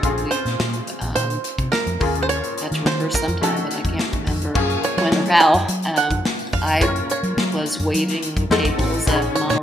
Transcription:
0.00 0.23 A#1 medium
0.00 1.97 C4 medium
0.00 1.97 C#4 medium
0.00 0.27 G#4 medium
0.00 kick loud
0.00 closed hi-hat medium
0.04 1.97 F4 medium
0.04 1.98 G#4 medium
0.18 closed hi-hat soft
0.31 1.12 C5 medium
0.31 closed hi-hat medium
0.45 0.55 A#2 medium
0.45 snare soft
0.45 closed hi-hat soft
0.60 0.79 A#2 medium
0.60 snare loud
0.73 closed hi-hat medium
0.87 closed hi-hat medium
1.01 1.11 A#1 medium
1.01 closed hi-hat medium
1.15 1.36 A#2 loud
1.15 1.71 C5 medium
1.15 closed hi-hat medium
1.30 closed hi-hat soft
1.44 closed hi-hat medium
1.58 1.68 C3 medium
1.58 kick medium
1.58 closed hi-hat soft
1.72 2.22 A#4 medium
1.72 snare medium
1.86 1.96 F2 medium
1.86 closed hi-hat soft
2.00 2.40 D#2 medium
2.00 3.39 A#3 medium
2.00 3.39 C#4 medium
2.00 3.40 F4 medium
2.00 3.40 G#4 medium
2.00 kick medium
2.00 open hi-hat medium
2.15 closed hi-hat medium
2.23 2.29 C5 medium
2.29 2.86 C#5 loud
2.29 closed hi-hat medium
2.44 closed hi-hat soft
2.58 closed hi-hat medium
2.71 2.81 D#3 medium
2.71 snare soft
2.71 closed hi-hat soft
2.85 3.05 D#3 medium
2.85 3.14 C5 medium
2.85 snare loud
3.00 closed hi-hat medium
3.14 3.43 A#4 medium
3.14 kick medium
3.14 closed hi-hat medium
3.28 3.38 F2 medium
3.28 closed hi-hat medium
3.41 3.62 F3 medium
3.41 4.53 A3 medium
3.41 4.53 C#4 medium
3.41 4.53 D#4 medium
3.41 4.54 F#4 medium
3.41 4.23 A4 medium
3.41 closed hi-hat medium
3.57 closed hi-hat soft
3.71 closed hi-hat medium
3.85 3.95 F2 medium
3.85 kick medium
3.85 closed hi-hat soft
3.99 snare medium
4.13 kick medium
4.13 closed hi-hat soft
4.27 4.47 F2 medium
4.27 kick medium
4.27 open hi-hat medium
4.42 closed hi-hat medium
4.54 4.75 F#2 loud
4.54 6.78 F3 medium
4.54 6.77 A#3 medium
4.54 6.77 C#4 medium
4.54 6.78 G#4 medium
4.54 kick loud
4.54 crash medium
4.70 closed hi-hat soft
4.83 4.97 C#5 medium
4.83 closed hi-hat medium
4.97 5.07 F#3 medium
4.97 5.40 C#5 medium
4.97 snare soft
4.97 closed hi-hat soft
5.12 5.31 F#3 medium
5.12 snare loud
5.26 closed hi-hat soft
5.40 5.97 G#5 loud
5.40 closed hi-hat medium
5.54 5.64 F#2 medium
5.54 closed hi-hat medium
5.68 5.88 F#3 loud
5.68 closed hi-hat medium
5.82 closed hi-hat soft
5.96 6.53 F#5 loud
5.96 closed hi-hat medium
6.10 6.20 F#2 medium
6.10 kick medium
6.10 closed hi-hat soft
6.25 snare medium
6.39 closed hi-hat soft
6.53 6.81 F2 medium
6.53 6.82 F5 medium
6.53 kick medium
6.53 open hi-hat medium
6.67 closed hi-hat medium
6.80 7.01 F#2 medium
6.80 8.47 A#3 medium
6.80 8.47 C#4 medium
6.80 8.48 F4 medium
6.80 8.48 A#4 medium
6.80 7.10 C#5 medium
6.80 kick loud
6.80 closed hi-hat medium
6.96 closed hi-hat soft
7.10 7.63 C#5 medium
7.10 closed hi-hat medium
7.23 7.33 F#3 medium
7.23 closed hi-hat soft
7.37 7.57 F#3 medium
7.37 snare loud
7.52 closed hi-hat medium
7.66 closed hi-hat medium
7.80 7.90 F#2 medium
7.80 closed hi-hat medium
7.94 8.14 F#3 medium
7.94 closed hi-hat medium
8.08 snare soft
8.08 closed hi-hat soft
8.23 closed hi-hat medium
8.37 8.46 F#2 medium
8.37 kick medium
8.37 closed hi-hat soft
8.50 8.70 F2 loud
8.50 9.07 C4 medium
8.50 9.06 D#4 medium
8.50 9.08 F#4 medium
8.50 9.08 A4 medium
8.50 snare medium
8.65 kick medium
8.65 closed hi-hat medium
8.79 8.99 A1 medium
8.79 kick medium
8.79 open hi-hat medium
8.94 closed hi-hat medium
9.07 9.27 A#1 loud
9.07 9.58 C#3 medium
9.07 9.58 G#3 medium
9.07 9.58 A#3 medium
9.07 9.58 C#4 medium
9.07 9.58 D#4 medium
9.07 9.58 G#4 medium
9.07 9.15 B4 medium
9.07 kick loud
9.07 closed hi-hat medium
9.15 9.58 C#5 medium
9.22 closed hi-hat soft
9.35 9.49 C#5 medium
9.35 closed hi-hat medium
9.50 9.58 A#2 medium
9.50 9.58 C#5 medium
9.50 snare soft
9.50 closed hi-hat soft

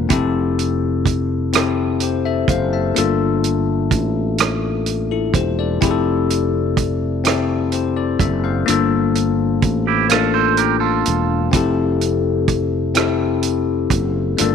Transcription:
0.00 0.12 A#3 medium
0.00 0.12 D4 medium
0.00 0.12 F4 medium
0.00 0.12 A#4 medium
0.09 2.45 F1 loud
0.09 1.02 C4 medium
0.09 1.03 E4 medium
0.09 1.03 G4 medium
0.09 1.04 A4 loud
0.09 kick loud
0.09 closed hi-hat medium
0.59 closed hi-hat soft
1.06 kick medium
1.06 closed hi-hat soft
1.53 2.46 C4 medium
1.53 2.46 E4 medium
1.53 2.02 G4 medium
1.53 2.02 A4 medium
1.53 cross-stick loud
1.53 closed hi-hat medium
2.00 2.25 G4 medium
2.00 2.24 C5 medium
2.00 closed hi-hat soft
2.25 2.48 A4 medium
2.25 2.48 E5 medium
2.48 2.92 F#1 medium
2.48 2.72 C5 medium
2.48 2.71 F5 medium
2.48 kick medium
2.48 closed hi-hat medium
2.73 3.18 E5 soft
2.73 3.18 A5 medium
2.95 3.88 G1 medium
2.95 3.88 A#3 medium
2.95 3.89 D4 medium
2.95 3.90 F4 medium
2.95 3.90 A4 medium
2.95 closed hi-hat medium
3.44 closed hi-hat soft
3.91 5.30 A1 medium
3.91 kick medium
3.91 closed hi-hat soft
4.38 cross-stick medium
4.38 closed hi-hat medium
4.86 closed hi-hat soft
5.11 5.34 E4 soft
5.11 5.33 A4 medium
5.34 5.78 E1 medium
5.34 5.58 G4 soft
5.34 5.57 C5 medium
5.34 kick medium
5.34 closed hi-hat medium
5.59 5.90 A4 soft
5.59 6.04 D5 medium
5.81 8.16 F1 medium
5.81 6.74 C4 medium
5.81 6.75 E4 medium
5.81 6.75 G4 medium
5.81 5.90 G#4 medium
5.81 kick loud
5.81 closed hi-hat medium
5.91 6.79 A4 medium
6.30 closed hi-hat soft
6.77 kick medium
6.77 closed hi-hat soft
7.24 8.17 C4 medium
7.24 8.18 E4 medium
7.24 7.72 G4 medium
7.24 7.74 A4 medium
7.24 cross-stick medium
7.24 closed hi-hat medium
7.72 7.95 G4 soft
7.72 7.95 C5 medium
7.72 closed hi-hat soft
7.96 8.19 A4 medium
7.96 8.19 D5 medium
8.19 8.63 F#1 medium
8.19 8.43 A4 medium
8.19 8.43 E5 medium
8.19 kick medium
8.19 closed hi-hat medium
8.44 8.89 C5 soft
8.44 8.89 F5 medium
8.66 9.59 G1 medium
8.66 9.59 A#3 medium
8.66 9.60 D4 medium
8.66 9.61 F4 medium
8.66 closed hi-hat medium
8.70 9.61 A4 medium
9.15 closed hi-hat soft
9.62 11.02 A1 medium
9.62 kick medium
9.62 closed hi-hat soft
9.87 10.10 E4 medium
9.87 10.09 G4 medium
10.09 11.03 A#3 medium
10.09 11.03 D4 medium
10.09 10.33 F4 medium
10.09 11.04 F4 medium
10.09 10.33 A4 medium
10.09 11.04 A4 medium
10.09 cross-stick medium
10.09 closed hi-hat medium
10.34 10.57 A4 medium
10.34 10.57 C5 medium
10.57 10.81 G4 medium
10.57 10.80 A#4 medium
10.57 closed hi-hat soft
10.80 11.49 F4 medium
10.80 11.49 A4 medium
11.05 11.50 E1 medium
11.05 closed hi-hat medium
11.52 13.88 F1 medium
11.52 12.45 C4 medium
11.52 12.46 E4 medium
11.52 12.46 G4 medium
11.52 kick loud
11.52 closed hi-hat medium
11.56 12.47 A4 loud
12.01 closed hi-hat soft
12.48 kick medium
12.48 closed hi-hat soft
12.95 13.88 C4 medium
12.95 13.89 E4 medium
12.95 13.89 G4 medium
12.95 13.90 A4 medium
12.95 cross-stick loud
12.95 closed hi-hat medium
13.43 closed hi-hat soft
13.90 14.35 F#1 medium
13.90 kick loud
13.90 closed hi-hat medium
14.37 14.54 G1 medium
14.37 14.45 A3 medium
14.37 14.54 D4 medium
14.37 14.54 F4 medium
14.37 14.54 A4 medium
14.37 closed hi-hat medium
14.44 14.54 A#3 medium

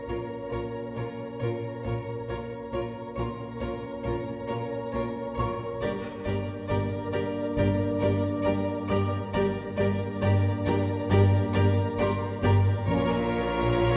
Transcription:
0.00 2.24 A#3 soft
0.00 2.24 C#4 soft
0.00 2.26 A#4 soft
0.00 2.25 C#5 soft
0.00 1.37 A#5 soft
0.00 2.25 A#5 soft
0.07 0.16 A#1 soft
0.07 0.17 A#2 soft
0.07 0.15 F4 soft
0.07 0.18 A#4 soft
0.07 0.16 C#5 soft
0.51 0.61 A#1 soft
0.51 0.60 A#2 soft
0.51 0.59 F4 soft
0.51 0.60 A#4 soft
0.51 0.60 C#5 soft
0.96 1.05 A#1 soft
0.96 1.04 A#2 soft
0.96 1.04 F4 soft
0.96 1.05 A#4 soft
0.96 1.04 C#5 soft
1.39 1.49 A#1 soft
1.39 1.49 A#2 soft
1.39 1.49 F4 soft
1.39 1.49 A#4 soft
1.39 1.47 C#5 soft
1.84 1.93 A#1 soft
1.84 1.93 A#2 soft
1.84 1.92 F4 soft
1.84 1.95 A#4 soft
1.84 1.92 C#5 soft
2.28 2.37 A#1 soft
2.28 2.37 A#2 soft
2.28 5.78 A#3 medium
2.28 5.78 C#4 medium
2.28 2.38 F4 soft
2.28 2.38 A#4 soft
2.28 5.79 A#4 medium
2.28 2.36 C#5 soft
2.28 5.79 C#5 medium
2.28 5.79 A#5 medium
2.72 2.81 A#1 soft
2.72 2.81 A#2 soft
2.72 2.82 F4 soft
2.72 2.82 A#4 soft
2.72 2.80 C#5 soft
3.16 3.25 A#1 soft
3.16 3.26 A#2 soft
3.16 3.25 F4 soft
3.16 3.26 A#4 soft
3.16 3.24 C#5 soft
3.16 5.79 C6 soft
3.60 3.69 A#1 soft
3.60 3.69 A#2 soft
3.60 3.69 F4 soft
3.60 3.70 A#4 soft
3.60 3.68 C#5 soft
4.04 4.13 A#1 medium
4.04 4.13 A#2 soft
4.04 4.13 F4 soft
4.04 4.13 A#4 soft
4.04 4.12 C#5 soft
4.47 4.58 A#1 soft
4.47 4.57 A#2 soft
4.47 4.57 F4 soft
4.47 4.56 A#4 soft
4.47 4.55 C#5 soft
4.92 5.02 A#1 soft
4.92 5.02 A#2 medium
4.92 5.02 F4 soft
4.92 5.02 A#4 soft
4.92 5.00 C#5 soft
5.36 5.45 A#1 medium
5.36 5.46 A#2 medium
5.36 5.47 F4 soft
5.36 5.48 A#4 soft
5.36 5.44 C#5 soft
5.36 7.99 C#6 medium
5.81 5.90 G1 medium
5.81 5.91 G2 medium
5.81 9.17 A#3 medium
5.81 9.17 D4 medium
5.81 5.89 G4 medium
5.81 5.90 A#4 medium
5.81 9.32 A#4 medium
5.81 5.89 D5 medium
5.81 9.32 A#5 medium
5.85 9.34 D5 medium
6.24 6.33 G1 medium
6.24 6.34 G2 medium
6.24 6.34 G4 soft
6.24 6.36 A#4 medium
6.24 6.32 D5 soft
6.68 6.78 G1 medium
6.68 6.78 G2 medium
6.68 6.77 G4 medium
6.68 6.77 A#4 medium
6.68 6.76 D5 medium
7.13 7.22 G1 medium
7.13 7.22 G2 medium
7.13 7.21 G4 medium
7.13 7.21 A#4 medium
7.13 7.21 D5 soft
7.57 7.66 G1 medium
7.57 7.66 G2 medium
7.57 7.66 G4 medium
7.57 7.65 A#4 medium
7.57 7.65 D5 soft
8.00 8.11 G1 medium
8.00 8.10 G2 medium
8.00 8.10 G4 medium
8.00 8.08 A#4 medium
8.00 8.09 D5 medium
8.44 8.54 G1 medium
8.44 8.54 G2 medium
8.44 8.53 G4 medium
8.44 8.53 A#4 medium
8.44 8.52 D5 medium
8.88 8.99 G1 medium
8.88 8.98 G2 medium
8.88 8.97 G4 medium
8.88 8.99 A#4 medium
8.88 8.96 D5 medium
8.88 11.51 D6 soft
9.33 9.43 G1 medium
9.33 9.43 G2 medium
9.33 12.84 A#3 medium
9.33 12.84 D4 medium
9.33 9.43 G4 medium
9.33 9.41 A#4 medium
9.33 12.84 A#4 medium
9.33 9.42 D5 medium
9.33 12.84 D5 medium
9.33 12.84 A#5 medium
9.76 9.88 G1 medium
9.76 9.86 G2 medium
9.76 9.86 G4 medium
9.76 9.88 A#4 medium
9.76 9.84 D5 medium
10.22 10.31 G1 medium
10.22 10.30 G2 medium
10.22 10.30 G4 medium
10.22 10.31 A#4 medium
10.22 10.30 D5 medium
10.66 10.75 G1 medium
10.66 10.75 G2 medium
10.66 10.74 G4 medium
10.66 10.75 A#4 medium
10.66 10.74 D5 medium
11.10 11.19 G1 medium
11.10 11.19 G2 medium
11.10 11.19 G4 medium
11.10 11.18 A#4 medium
11.10 11.18 D5 medium
11.53 11.63 G1 medium
11.53 11.63 G2 medium
11.53 11.63 G4 medium
11.53 11.62 A#4 medium
11.53 11.61 D5 medium
11.98 12.07 G1 medium
11.98 12.07 G2 medium
11.98 12.07 G4 medium
11.98 12.08 A#4 medium
11.98 12.06 D5 medium
11.98 13.96 C6 medium
12.43 12.51 G1 medium
12.43 12.51 G2 medium
12.43 12.51 G4 medium
12.43 12.53 A#4 medium
12.43 12.51 D5 medium
12.86 13.96 A#1 medium
12.86 13.96 A#2 medium
12.86 13.20 A#3 medium
12.86 13.20 C#4 medium
12.86 13.96 F4 medium
12.86 13.96 A#4 medium
12.86 13.96 C#5 medium
12.86 13.96 A#5 medium
12.86 13.96 F6 medium
13.76 13.96 F#6 medium

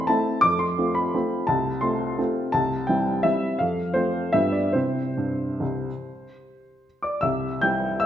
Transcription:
0.00 0.10 E2 soft
0.00 0.09 C4 soft
0.00 0.09 E4 soft
0.00 0.10 B5 medium
0.07 0.40 A3 soft
0.07 0.40 C4 soft
0.07 0.40 E4 soft
0.07 0.42 A5 medium
0.41 0.76 F2 soft
0.41 0.59 D6 medium
0.59 0.95 C6 medium
0.78 1.10 A3 soft
0.78 1.10 C4 soft
0.78 1.10 F4 soft
0.95 1.48 B5 medium
1.14 1.46 A3 soft
1.14 1.45 C4 soft
1.14 1.46 F4 soft
1.47 1.82 C2 soft
1.47 1.82 A5 medium
1.81 2.15 A3 soft
1.81 2.15 C4 soft
1.81 2.15 F4 soft
1.81 2.18 C6 medium
2.18 2.50 A3 soft
2.18 2.50 C4 soft
2.18 2.51 F4 soft
2.52 2.87 C2 soft
2.52 2.87 A5 medium
2.87 3.21 G3 soft
2.87 3.21 C4 soft
2.87 3.21 E4 soft
2.87 3.24 G5 medium
3.23 3.56 G3 soft
3.23 3.57 C4 soft
3.23 3.57 E4 soft
3.23 3.59 E5 medium
3.59 3.95 F2 soft
3.59 3.95 F5 medium
3.94 4.30 A3 soft
3.94 4.30 C4 soft
3.94 4.30 F4 soft
3.94 4.33 C5 medium
4.33 4.74 G2 soft
4.33 4.71 G3 soft
4.33 4.71 B3 soft
4.33 4.72 F4 soft
4.33 4.54 E5 medium
4.52 4.74 D5 soft
4.73 5.04 C3 soft
4.73 5.09 C4 soft
4.73 5.09 E4 soft
4.73 7.04 C5 medium
5.17 5.48 G2 soft
5.60 5.89 C2 soft
7.03 7.22 D5 soft
7.03 7.23 D6 soft
7.21 7.60 C2 soft
7.21 7.59 E5 soft
7.21 7.61 E6 medium
7.61 8.06 G3 soft
7.61 8.06 C4 soft
7.61 8.06 E4 soft
7.61 7.98 G5 medium
7.61 8.00 G6 medium
8.00 8.06 E5 medium
8.00 8.06 E6 medium

